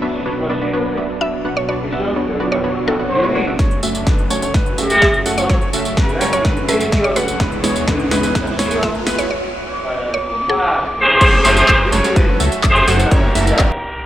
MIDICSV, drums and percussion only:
0, 0, Header, 1, 2, 480
1, 0, Start_track
1, 0, Key_signature, 3, "minor"
1, 0, Tempo, 476190
1, 1699, Time_signature, 4, 2, 24, 8
1, 13831, End_track
2, 0, Start_track
2, 0, Title_t, "Drums"
2, 3619, Note_on_c, 9, 36, 116
2, 3619, Note_on_c, 9, 38, 46
2, 3619, Note_on_c, 9, 42, 54
2, 3619, Note_on_c, 9, 54, 32
2, 3720, Note_off_c, 9, 36, 0
2, 3720, Note_off_c, 9, 38, 0
2, 3720, Note_off_c, 9, 42, 0
2, 3720, Note_off_c, 9, 54, 0
2, 3739, Note_on_c, 9, 42, 27
2, 3840, Note_off_c, 9, 42, 0
2, 3859, Note_on_c, 9, 46, 101
2, 3859, Note_on_c, 9, 54, 74
2, 3959, Note_off_c, 9, 46, 0
2, 3960, Note_off_c, 9, 54, 0
2, 3979, Note_on_c, 9, 42, 53
2, 3979, Note_on_c, 9, 54, 42
2, 4080, Note_off_c, 9, 42, 0
2, 4080, Note_off_c, 9, 54, 0
2, 4099, Note_on_c, 9, 36, 112
2, 4099, Note_on_c, 9, 38, 48
2, 4099, Note_on_c, 9, 42, 54
2, 4100, Note_on_c, 9, 54, 32
2, 4200, Note_off_c, 9, 36, 0
2, 4200, Note_off_c, 9, 38, 0
2, 4200, Note_off_c, 9, 42, 0
2, 4200, Note_off_c, 9, 54, 0
2, 4219, Note_on_c, 9, 42, 27
2, 4320, Note_off_c, 9, 42, 0
2, 4339, Note_on_c, 9, 46, 104
2, 4339, Note_on_c, 9, 54, 79
2, 4440, Note_off_c, 9, 46, 0
2, 4440, Note_off_c, 9, 54, 0
2, 4459, Note_on_c, 9, 42, 55
2, 4459, Note_on_c, 9, 54, 43
2, 4560, Note_off_c, 9, 42, 0
2, 4560, Note_off_c, 9, 54, 0
2, 4579, Note_on_c, 9, 36, 114
2, 4579, Note_on_c, 9, 38, 52
2, 4579, Note_on_c, 9, 42, 52
2, 4579, Note_on_c, 9, 54, 33
2, 4680, Note_off_c, 9, 36, 0
2, 4680, Note_off_c, 9, 38, 0
2, 4680, Note_off_c, 9, 42, 0
2, 4680, Note_off_c, 9, 54, 0
2, 4699, Note_on_c, 9, 42, 27
2, 4800, Note_off_c, 9, 42, 0
2, 4819, Note_on_c, 9, 46, 101
2, 4819, Note_on_c, 9, 54, 72
2, 4920, Note_off_c, 9, 46, 0
2, 4920, Note_off_c, 9, 54, 0
2, 4939, Note_on_c, 9, 42, 53
2, 4939, Note_on_c, 9, 54, 43
2, 5040, Note_off_c, 9, 42, 0
2, 5040, Note_off_c, 9, 54, 0
2, 5059, Note_on_c, 9, 36, 114
2, 5059, Note_on_c, 9, 38, 57
2, 5059, Note_on_c, 9, 42, 54
2, 5059, Note_on_c, 9, 54, 33
2, 5160, Note_off_c, 9, 36, 0
2, 5160, Note_off_c, 9, 38, 0
2, 5160, Note_off_c, 9, 42, 0
2, 5160, Note_off_c, 9, 54, 0
2, 5179, Note_on_c, 9, 42, 26
2, 5280, Note_off_c, 9, 42, 0
2, 5299, Note_on_c, 9, 46, 107
2, 5300, Note_on_c, 9, 54, 75
2, 5400, Note_off_c, 9, 46, 0
2, 5400, Note_off_c, 9, 54, 0
2, 5419, Note_on_c, 9, 42, 54
2, 5419, Note_on_c, 9, 54, 44
2, 5520, Note_off_c, 9, 42, 0
2, 5520, Note_off_c, 9, 54, 0
2, 5539, Note_on_c, 9, 36, 119
2, 5539, Note_on_c, 9, 38, 59
2, 5539, Note_on_c, 9, 42, 54
2, 5539, Note_on_c, 9, 54, 33
2, 5640, Note_off_c, 9, 36, 0
2, 5640, Note_off_c, 9, 38, 0
2, 5640, Note_off_c, 9, 42, 0
2, 5640, Note_off_c, 9, 54, 0
2, 5659, Note_on_c, 9, 42, 26
2, 5760, Note_off_c, 9, 42, 0
2, 5779, Note_on_c, 9, 46, 108
2, 5779, Note_on_c, 9, 54, 72
2, 5880, Note_off_c, 9, 46, 0
2, 5880, Note_off_c, 9, 54, 0
2, 5899, Note_on_c, 9, 42, 50
2, 5899, Note_on_c, 9, 54, 43
2, 6000, Note_off_c, 9, 42, 0
2, 6000, Note_off_c, 9, 54, 0
2, 6019, Note_on_c, 9, 36, 117
2, 6019, Note_on_c, 9, 38, 63
2, 6019, Note_on_c, 9, 42, 50
2, 6019, Note_on_c, 9, 54, 32
2, 6120, Note_off_c, 9, 36, 0
2, 6120, Note_off_c, 9, 38, 0
2, 6120, Note_off_c, 9, 42, 0
2, 6120, Note_off_c, 9, 54, 0
2, 6139, Note_on_c, 9, 42, 26
2, 6240, Note_off_c, 9, 42, 0
2, 6259, Note_on_c, 9, 46, 109
2, 6259, Note_on_c, 9, 54, 74
2, 6359, Note_off_c, 9, 46, 0
2, 6360, Note_off_c, 9, 54, 0
2, 6379, Note_on_c, 9, 42, 54
2, 6379, Note_on_c, 9, 54, 43
2, 6479, Note_off_c, 9, 42, 0
2, 6480, Note_off_c, 9, 54, 0
2, 6499, Note_on_c, 9, 36, 116
2, 6499, Note_on_c, 9, 38, 63
2, 6499, Note_on_c, 9, 42, 52
2, 6499, Note_on_c, 9, 54, 33
2, 6599, Note_off_c, 9, 38, 0
2, 6599, Note_off_c, 9, 42, 0
2, 6600, Note_off_c, 9, 36, 0
2, 6600, Note_off_c, 9, 54, 0
2, 6619, Note_on_c, 9, 42, 27
2, 6720, Note_off_c, 9, 42, 0
2, 6738, Note_on_c, 9, 46, 105
2, 6739, Note_on_c, 9, 54, 73
2, 6839, Note_off_c, 9, 46, 0
2, 6840, Note_off_c, 9, 54, 0
2, 6859, Note_on_c, 9, 42, 51
2, 6859, Note_on_c, 9, 54, 43
2, 6959, Note_off_c, 9, 42, 0
2, 6960, Note_off_c, 9, 54, 0
2, 6979, Note_on_c, 9, 36, 122
2, 6979, Note_on_c, 9, 38, 69
2, 6979, Note_on_c, 9, 42, 53
2, 6979, Note_on_c, 9, 54, 31
2, 7079, Note_off_c, 9, 36, 0
2, 7079, Note_off_c, 9, 38, 0
2, 7079, Note_off_c, 9, 42, 0
2, 7080, Note_off_c, 9, 54, 0
2, 7098, Note_on_c, 9, 42, 25
2, 7199, Note_off_c, 9, 42, 0
2, 7218, Note_on_c, 9, 46, 111
2, 7219, Note_on_c, 9, 54, 76
2, 7319, Note_off_c, 9, 46, 0
2, 7319, Note_off_c, 9, 54, 0
2, 7338, Note_on_c, 9, 42, 54
2, 7339, Note_on_c, 9, 54, 43
2, 7439, Note_off_c, 9, 42, 0
2, 7439, Note_off_c, 9, 54, 0
2, 7459, Note_on_c, 9, 36, 122
2, 7459, Note_on_c, 9, 38, 76
2, 7459, Note_on_c, 9, 42, 51
2, 7459, Note_on_c, 9, 54, 33
2, 7559, Note_off_c, 9, 36, 0
2, 7559, Note_off_c, 9, 38, 0
2, 7559, Note_off_c, 9, 42, 0
2, 7560, Note_off_c, 9, 54, 0
2, 7579, Note_on_c, 9, 42, 25
2, 7679, Note_off_c, 9, 42, 0
2, 7698, Note_on_c, 9, 38, 75
2, 7698, Note_on_c, 9, 46, 108
2, 7699, Note_on_c, 9, 54, 72
2, 7799, Note_off_c, 9, 38, 0
2, 7799, Note_off_c, 9, 46, 0
2, 7800, Note_off_c, 9, 54, 0
2, 7819, Note_on_c, 9, 42, 50
2, 7819, Note_on_c, 9, 54, 43
2, 7920, Note_off_c, 9, 42, 0
2, 7920, Note_off_c, 9, 54, 0
2, 7939, Note_on_c, 9, 36, 123
2, 7939, Note_on_c, 9, 38, 81
2, 7939, Note_on_c, 9, 42, 51
2, 7939, Note_on_c, 9, 54, 32
2, 8039, Note_off_c, 9, 36, 0
2, 8040, Note_off_c, 9, 38, 0
2, 8040, Note_off_c, 9, 42, 0
2, 8040, Note_off_c, 9, 54, 0
2, 8059, Note_on_c, 9, 42, 25
2, 8159, Note_off_c, 9, 42, 0
2, 8179, Note_on_c, 9, 38, 84
2, 8179, Note_on_c, 9, 46, 110
2, 8179, Note_on_c, 9, 54, 74
2, 8279, Note_off_c, 9, 38, 0
2, 8279, Note_off_c, 9, 46, 0
2, 8280, Note_off_c, 9, 54, 0
2, 8298, Note_on_c, 9, 42, 53
2, 8299, Note_on_c, 9, 54, 43
2, 8399, Note_off_c, 9, 42, 0
2, 8400, Note_off_c, 9, 54, 0
2, 8418, Note_on_c, 9, 36, 121
2, 8418, Note_on_c, 9, 38, 83
2, 8418, Note_on_c, 9, 42, 51
2, 8419, Note_on_c, 9, 54, 32
2, 8519, Note_off_c, 9, 36, 0
2, 8519, Note_off_c, 9, 38, 0
2, 8519, Note_off_c, 9, 42, 0
2, 8520, Note_off_c, 9, 54, 0
2, 8539, Note_on_c, 9, 42, 27
2, 8639, Note_off_c, 9, 42, 0
2, 8658, Note_on_c, 9, 38, 86
2, 8658, Note_on_c, 9, 46, 107
2, 8659, Note_on_c, 9, 54, 74
2, 8759, Note_off_c, 9, 38, 0
2, 8759, Note_off_c, 9, 46, 0
2, 8759, Note_off_c, 9, 54, 0
2, 8778, Note_on_c, 9, 42, 53
2, 8779, Note_on_c, 9, 54, 42
2, 8879, Note_off_c, 9, 42, 0
2, 8879, Note_off_c, 9, 54, 0
2, 8899, Note_on_c, 9, 36, 127
2, 8899, Note_on_c, 9, 38, 88
2, 8899, Note_on_c, 9, 42, 50
2, 8899, Note_on_c, 9, 54, 33
2, 8999, Note_off_c, 9, 36, 0
2, 9000, Note_off_c, 9, 38, 0
2, 9000, Note_off_c, 9, 42, 0
2, 9000, Note_off_c, 9, 54, 0
2, 9019, Note_on_c, 9, 42, 25
2, 9120, Note_off_c, 9, 42, 0
2, 9139, Note_on_c, 9, 38, 88
2, 9139, Note_on_c, 9, 46, 111
2, 9139, Note_on_c, 9, 54, 75
2, 9239, Note_off_c, 9, 38, 0
2, 9239, Note_off_c, 9, 46, 0
2, 9240, Note_off_c, 9, 54, 0
2, 9259, Note_on_c, 9, 42, 51
2, 9259, Note_on_c, 9, 54, 43
2, 9359, Note_off_c, 9, 42, 0
2, 9360, Note_off_c, 9, 54, 0
2, 11299, Note_on_c, 9, 36, 119
2, 11299, Note_on_c, 9, 42, 83
2, 11299, Note_on_c, 9, 49, 107
2, 11299, Note_on_c, 9, 54, 36
2, 11400, Note_off_c, 9, 36, 0
2, 11400, Note_off_c, 9, 42, 0
2, 11400, Note_off_c, 9, 49, 0
2, 11400, Note_off_c, 9, 54, 0
2, 11539, Note_on_c, 9, 46, 106
2, 11539, Note_on_c, 9, 54, 77
2, 11640, Note_off_c, 9, 46, 0
2, 11640, Note_off_c, 9, 54, 0
2, 11659, Note_on_c, 9, 42, 58
2, 11660, Note_on_c, 9, 54, 46
2, 11760, Note_off_c, 9, 42, 0
2, 11760, Note_off_c, 9, 54, 0
2, 11777, Note_on_c, 9, 39, 127
2, 11779, Note_on_c, 9, 36, 118
2, 11780, Note_on_c, 9, 42, 83
2, 11780, Note_on_c, 9, 54, 34
2, 11878, Note_off_c, 9, 39, 0
2, 11880, Note_off_c, 9, 36, 0
2, 11880, Note_off_c, 9, 42, 0
2, 11881, Note_off_c, 9, 54, 0
2, 12019, Note_on_c, 9, 46, 110
2, 12020, Note_on_c, 9, 54, 80
2, 12120, Note_off_c, 9, 46, 0
2, 12120, Note_off_c, 9, 54, 0
2, 12139, Note_on_c, 9, 42, 58
2, 12140, Note_on_c, 9, 54, 47
2, 12240, Note_off_c, 9, 42, 0
2, 12240, Note_off_c, 9, 54, 0
2, 12259, Note_on_c, 9, 36, 121
2, 12259, Note_on_c, 9, 42, 86
2, 12259, Note_on_c, 9, 54, 34
2, 12360, Note_off_c, 9, 36, 0
2, 12360, Note_off_c, 9, 42, 0
2, 12360, Note_off_c, 9, 54, 0
2, 12499, Note_on_c, 9, 46, 107
2, 12500, Note_on_c, 9, 54, 80
2, 12600, Note_off_c, 9, 46, 0
2, 12600, Note_off_c, 9, 54, 0
2, 12619, Note_on_c, 9, 42, 56
2, 12620, Note_on_c, 9, 54, 46
2, 12720, Note_off_c, 9, 42, 0
2, 12720, Note_off_c, 9, 54, 0
2, 12736, Note_on_c, 9, 39, 123
2, 12739, Note_on_c, 9, 36, 120
2, 12739, Note_on_c, 9, 42, 82
2, 12739, Note_on_c, 9, 54, 34
2, 12837, Note_off_c, 9, 39, 0
2, 12840, Note_off_c, 9, 36, 0
2, 12840, Note_off_c, 9, 42, 0
2, 12840, Note_off_c, 9, 54, 0
2, 12859, Note_on_c, 9, 42, 40
2, 12960, Note_off_c, 9, 42, 0
2, 12979, Note_on_c, 9, 46, 108
2, 12979, Note_on_c, 9, 54, 81
2, 13080, Note_off_c, 9, 46, 0
2, 13080, Note_off_c, 9, 54, 0
2, 13099, Note_on_c, 9, 42, 55
2, 13099, Note_on_c, 9, 54, 46
2, 13200, Note_off_c, 9, 42, 0
2, 13200, Note_off_c, 9, 54, 0
2, 13219, Note_on_c, 9, 36, 126
2, 13219, Note_on_c, 9, 42, 85
2, 13219, Note_on_c, 9, 54, 34
2, 13320, Note_off_c, 9, 36, 0
2, 13320, Note_off_c, 9, 42, 0
2, 13320, Note_off_c, 9, 54, 0
2, 13459, Note_on_c, 9, 46, 112
2, 13459, Note_on_c, 9, 54, 76
2, 13560, Note_off_c, 9, 46, 0
2, 13560, Note_off_c, 9, 54, 0
2, 13579, Note_on_c, 9, 42, 56
2, 13579, Note_on_c, 9, 54, 46
2, 13680, Note_off_c, 9, 42, 0
2, 13680, Note_off_c, 9, 54, 0
2, 13696, Note_on_c, 9, 39, 123
2, 13699, Note_on_c, 9, 36, 126
2, 13699, Note_on_c, 9, 42, 80
2, 13699, Note_on_c, 9, 54, 33
2, 13797, Note_off_c, 9, 39, 0
2, 13800, Note_off_c, 9, 36, 0
2, 13800, Note_off_c, 9, 42, 0
2, 13800, Note_off_c, 9, 54, 0
2, 13831, End_track
0, 0, End_of_file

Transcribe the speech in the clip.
situaciones que son de alguna forma medibles, que son, que dan criterios de orientación para el combate, describen de alguna manera